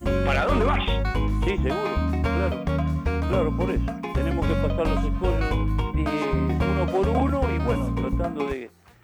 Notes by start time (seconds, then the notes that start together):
0.05 F#1 F#3 G#3 C#4 F#4 G#4 C#5, cajon bass, high agogo
0.33 B4 D#5, cajon slap
0.48 F#1 F#3 G#3 C#4 D#4 F#4 A#4 C#5, cajon slap
0.60 high agogo, low woodblock
0.76 cajon slap
0.87 G#1 C#4 F#4 A#4, cajon bass, cajon slap
1.05 F#4
1.14 G#1 D#3 G#3 B3 D#4 G#4 B4, cajon bass, high agogo
1.30 cajon slap
1.42 F#4 A#4, cajon bass, cajon slap, high agogo
1.57 C#2 D#3 G#3 B3 D#4, cajon slap
1.70 D#4, cajon slap, low woodblock
1.85 F4 G#4, cajon slap, high agogo
1.96 D#2 D#3 F#3 A#3 C#4
2.13 D#4 F#4, cajon slap
2.23 D#3 F#3 A#3 C#4 A#4 C#5, cajon bass, high agogo
2.52 B4 D#5
2.66 D#2 D#3 F#3 A#3 C#4 A#4 C#5, cajon slap
2.78 cajon slap, high agogo, low woodblock
2.94 cajon slap
3.05 D#2 D#3 F#3 A#3 C#4 F#4 A#4, cajon bass, cajon slap
3.22 D#4, cajon slap
3.32 A#1 F3 G#3 A#3 C#4 A#4 C#5, cajon bass, high agogo
3.60 F3 G#3 A#3 C#4 F#4 A#4, cajon slap, high agogo
3.76 A#1, cajon slap
3.88 cajon slap, low woodblock
4.03 F4 G#4, cajon slap, high agogo
4.14 C#2 F3 G#3 A#3 C#4, cajon bass, cajon slap
4.31 C#4 F4
4.42 F#1 C#3 F#3 G#3 C#4 G#4 C#5, cajon bass, high agogo
4.69 B4 D#5, cajon slap
4.85 F#1 C#3 F#3 G#3 C#4 D#4 A#4 C#5, cajon slap
4.97 high agogo, low woodblock
5.12 cajon slap
5.24 G#1 C#4 F#4 A#4, cajon bass, cajon slap
5.40 F#4, cajon slap
5.51 G#1 D#3 G#3 B3 D#4 G#4 B4, cajon bass, high agogo
5.78 F#4 A#4, cajon bass, cajon slap, high agogo
5.94 C#2 D#3 G#3 B3 D#4, cajon slap
6.06 D#4, cajon slap, low woodblock
6.21 F4 G#4, cajon slap, high agogo
6.32 D#2 D#3 F#3 A#3 C#4, cajon slap
6.49 D#4 F#4, cajon slap
6.60 D#3 F#3 A#3 C#4 A#4 C#5, cajon bass, high agogo
6.87 B4 D#5, cajon slap
7.03 D#2 D#3 F#3 A#3 C#4 A#4 C#5, cajon slap
7.15 high agogo, low woodblock
7.31 cajon slap
7.42 D#2 D#3 F#3 A#3 C#4 F#4 A#4, cajon bass, cajon slap
7.58 D#4, cajon slap
7.69 A#1 F3 G#3 A#3 C#4 A#4 C#5, cajon bass, high agogo
7.96 F3 G#3 A#3 C#4 F#4 A#4, cajon slap, high agogo
8.12 A#1, cajon slap
8.24 cajon slap, low woodblock
8.40 F4 G#4, cajon slap, high agogo
8.51 C#2 F3 G#3 A#3 C#4, cajon bass, cajon slap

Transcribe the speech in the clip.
para dónde vas. Sí, seguro, claro, claro, por eso. Tenemos que pasar los escollos de, eh, uno por uno y bueno, tratando de,